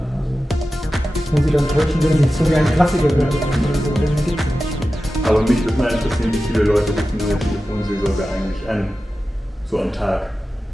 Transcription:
0.50 ambient pad F3 F4, acid bass F3, string section F4, supersaw synth F4, kick, closed hi-hat, cabasa
0.61 analog synth bass F1, closed hi-hat, high bongo
0.72 analog synth bass F1, acid bass F4, open hi-hat, cabasa
0.79 analog synth bass F1, acid bass D#3, string section C5, closed hi-hat
0.84 cabasa
0.93 kick, clap, closed hi-hat, cabasa
1.05 analog synth bass F#1, acid bass F#3, closed hi-hat, high bongo
1.15 analog synth bass F1, acid bass F3, supersaw synth F4, open hi-hat, cabasa
1.26 analog synth bass F1, closed hi-hat, cabasa
1.33 acid bass F4, string section C6, kick, closed hi-hat, high bongo
1.37 cabasa
1.48 analog synth bass F1, acid bass D#3, closed hi-hat
1.58 analog synth bass F1, open hi-hat, cabasa
1.69 analog synth bass F1, acid bass F#3, supersaw synth F4, closed hi-hat, cabasa
1.79 acid bass F3, kick, clap, closed hi-hat, high bongo, cabasa
1.91 analog synth bass F1, closed hi-hat
2.01 analog synth bass F1, supersaw synth D#4, acid bass F4, open hi-hat, cabasa
2.12 analog synth bass F1, acid bass D#3, closed hi-hat, cabasa
2.23 supersaw synth F4, kick, closed hi-hat, high bongo, cabasa
2.34 analog synth bass F1, acid bass F#3, closed hi-hat
2.45 analog synth bass F1, acid bass F3, open hi-hat, cabasa
2.55 analog synth bass F1, closed hi-hat, high bongo, cabasa
2.66 acid bass F4, kick, clap, closed hi-hat, cabasa
2.77 analog synth bass F#1, acid bass D#3, closed hi-hat
2.88 analog synth bass F1, supersaw synth F4, open hi-hat, cabasa
2.99 analog synth bass F1, acid bass F#3, closed hi-hat, high bongo, cabasa
3.10 acid bass F3, kick, closed hi-hat, cabasa
3.20 analog synth bass F1, closed hi-hat
3.31 analog synth bass F1, acid bass F4, open hi-hat, cabasa
3.41 analog synth bass F1, acid bass D#3, supersaw synth F4, closed hi-hat, high bongo, cabasa
3.52 kick, clap, closed hi-hat, cabasa
3.63 analog synth bass F1, acid bass F#3, closed hi-hat
3.74 analog synth bass F1, acid bass F3, supersaw synth D#4, open hi-hat, high bongo, cabasa
3.85 analog synth bass F1, closed hi-hat, cabasa
3.96 string section D#4, supersaw synth D#4, acid bass D#4, kick, closed hi-hat, cabasa
4.07 analog synth bass D#1, acid bass D3, closed hi-hat
4.17 analog synth bass D#1, open hi-hat, high bongo, cabasa
4.28 analog synth bass D#1, acid bass F3, string section A#4, closed hi-hat, cabasa
4.39 acid bass D#3, kick, clap, closed hi-hat, cabasa
4.50 analog synth bass F1, closed hi-hat
4.60 analog synth bass D#1, supersaw synth D#4, acid bass D#4, open hi-hat, high bongo, cabasa
4.71 analog synth bass D#1, acid bass D3, closed hi-hat, cabasa
4.82 kick, closed hi-hat, cabasa
4.93 analog synth bass D#1, acid bass F3, closed hi-hat, high bongo
5.04 analog synth bass D#1, acid bass D#3, open hi-hat, cabasa
5.15 analog synth bass D#1, supersaw synth D#4, string section A#5, closed hi-hat, cabasa
5.25 acid bass D#4, kick, clap, closed hi-hat, cabasa
5.36 analog synth bass D#1, acid bass D3, closed hi-hat, high bongo
5.47 analog synth bass D#1, supersaw synth D4, open hi-hat, cabasa
5.58 analog synth bass D#1, acid bass F3, closed hi-hat, cabasa
5.68 acid bass D#3, supersaw synth G4, kick, closed hi-hat, cabasa
5.79 analog synth bass D#1, closed hi-hat, high bongo
5.90 analog synth bass D#1, acid bass D#4, open hi-hat, cabasa
6.01 analog synth bass D#1, acid bass D3, closed hi-hat, cabasa
6.12 kick, clap, closed hi-hat, high bongo, cabasa
6.22 analog synth bass F1, acid bass F3, closed hi-hat
6.33 analog synth bass D#1, acid bass D#3, supersaw synth G4, open hi-hat, cabasa
6.44 analog synth bass D#1, closed hi-hat, cabasa
6.55 acid bass D#4, kick, clap, closed hi-hat, high bongo, cabasa
6.66 analog synth bass D#1, acid bass D3, closed hi-hat
6.76 analog synth bass A#1, acid bass D#3, open hi-hat, cabasa
6.86 analog synth bass D#1, acid bass D3, supersaw synth F4, closed hi-hat, cabasa
6.98 acid bass G3, kick, clap, closed hi-hat, high bongo, cabasa
7.09 analog synth bass D#1, closed hi-hat
7.20 analog synth bass D#1, acid bass F3, supersaw synth D#4, open hi-hat, cabasa
7.30 analog synth bass D#1, acid bass D#3, closed hi-hat, high bongo, cabasa
7.41 analog synth bass F1, acid bass F3, supersaw synth F4, string section F4, kick, snare
7.48 string section C5
7.54 string section C6
8.06 analog synth bass F1, acid bass F3, supersaw synth F4, kick, crash

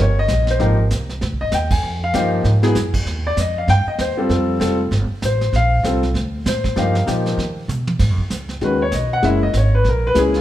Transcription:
0.00 upright bass G1, grand piano C#5
0.19 grand piano D#5
0.28 upright bass A#1, snare, hi-hat pedal
0.47 grand piano C5, snare
0.59 upright bass G#1, grand piano F3 A#3 D#4 G4 A#4, brush sweep, snare
0.91 upright bass C2, snare, hi-hat pedal
1.09 snare
1.21 upright bass D2, brush sweep, snare
1.32 upright bass C2
1.41 upright bass G#1, grand piano D#5
1.52 upright bass D#2, grand piano G5, snare, hi-hat pedal
1.71 grand piano G#5, kick, crash
1.82 upright bass F2, brush sweep
2.04 grand piano F5
2.14 upright bass G2, grand piano F3 A#3 D#4 G4 F5, snare, hi-hat pedal
2.44 upright bass G#2, snare
2.62 grand piano F#3 B3 E4 G#4, snare
2.75 upright bass F#2, snare, hi-hat pedal
2.94 kick, crash
3.05 upright bass D#2, brush sweep, snare
3.27 grand piano D5
3.37 upright bass F2, grand piano D#5, snare, hi-hat pedal
3.58 grand piano F5
3.68 upright bass G2, grand piano G5, brush sweep, snare
3.86 grand piano D#5, muted upright bass stroke
3.98 upright bass D#2, grand piano C5, snare, hi-hat pedal
4.17 grand piano G3 C4 F4 G4 A4
4.29 upright bass F2, grand piano A4, brush sweep, snare
4.60 upright bass F1, grand piano G3 C4 F4 A4, snare, hi-hat pedal
4.91 upright bass G1, brush sweep, snare
5.10 muted upright bass stroke
5.22 upright bass A1, grand piano C5, snare, hi-hat pedal
5.41 snare
5.53 upright bass A#1, grand piano F5, brush sweep, snare
5.83 upright bass C2, grand piano G3 C4 F4 A4, snare, hi-hat pedal
6.03 snare
6.14 upright bass D2, brush sweep, snare
6.46 upright bass A2, grand piano C5, snare, hi-hat pedal
6.64 kick, snare
6.76 upright bass G2, grand piano F3 A#3 D#4 G4 F5, brush sweep, snare
6.95 snare
7.07 upright bass A#2, grand piano F3 A#3 D#4 G4, snare, hi-hat pedal
7.26 snare
7.37 upright bass D#3, brush sweep, snare
7.68 upright bass B2, hi-hat pedal, mid tom
7.87 high tom
7.99 upright bass G#2, brush sweep, kick, snare, crash
8.10 upright bass F#2
8.18 upright bass D#2, kick
8.30 upright bass C#2, snare, hi-hat pedal
8.49 snare
8.61 upright bass D#2, grand piano D#3 G#3 C#4 F#4 B4, brush sweep, snare
8.82 grand piano C#5
8.92 upright bass B1, grand piano D#5, snare, hi-hat pedal
9.13 grand piano F#5
9.22 upright bass F#1, grand piano G#3 A#3 C#4 E4 E5, brush sweep, snare
9.43 grand piano D#5
9.53 upright bass G#1, grand piano C#5, snare, hi-hat pedal
9.75 grand piano B4
9.84 upright bass A#1, brush sweep, snare
9.89 grand piano A#4
10.07 grand piano B4
10.14 upright bass C#2, grand piano G#3 A#3 C#4 E4, snare, hi-hat pedal
10.19 grand piano G#4
10.34 grand piano F4, snare

